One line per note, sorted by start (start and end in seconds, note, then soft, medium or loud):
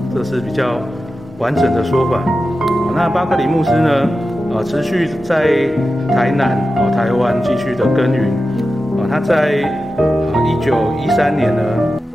0.00 1.51 C3 medium
0.00 1.15 G3 soft
0.00 0.80 G4 soft
0.00 0.81 D#5 medium
0.12 1.51 C4 soft
0.47 1.52 D#4 soft
1.56 3.64 F2 medium
1.56 2.59 G#4 medium
1.56 1.93 F5 medium
1.91 3.29 C3 soft
1.91 2.29 C6 medium
2.26 3.64 F3 soft
2.26 2.63 A#5 medium
2.61 3.65 G#3 soft
2.61 2.98 C6 medium
2.98 3.34 G#5 medium
3.31 3.68 G5 medium
3.67 5.73 A#2 medium
3.67 4.71 D5 medium
3.67 5.47 F5 medium
4.04 5.39 F3 soft
4.37 5.73 G#3 soft
4.73 5.74 D5 medium
5.42 6.42 D#4 medium
5.42 6.13 A#4 medium
5.77 6.44 C3 medium
6.09 6.79 G3 medium
6.09 6.46 F5 medium
6.42 7.80 C3 soft
6.42 6.79 G5 medium
6.76 7.81 G3 medium
6.76 7.32 F5 medium
7.29 7.49 D#5 medium
7.46 7.84 D5 medium
7.81 9.95 C3 medium
7.81 9.23 D#4 soft
7.81 9.22 C5 medium
8.19 8.90 G3 medium
8.55 9.95 A#3 soft
8.92 9.96 G3 medium
9.28 9.61 D#5 medium
9.63 9.96 G5 medium
9.98 11.99 D#2 medium
9.98 11.02 G4 medium
9.98 11.02 A#4 medium
9.98 10.35 D#5 medium
10.34 11.39 A#2 soft
10.34 10.71 A#5 medium
10.69 11.74 D#3 soft
10.69 11.07 G5 medium
11.05 11.99 G3 soft
11.05 11.43 F5 medium
11.41 11.99 A#2 soft
11.41 11.77 D#5 medium
11.76 11.99 D#3 soft
11.76 11.99 D5 medium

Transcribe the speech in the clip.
这是比较完整的说法。哦，那巴克里牧师呢？啊，持续在台南哦，台湾继续的耕耘啊。他在啊一九一三年呢，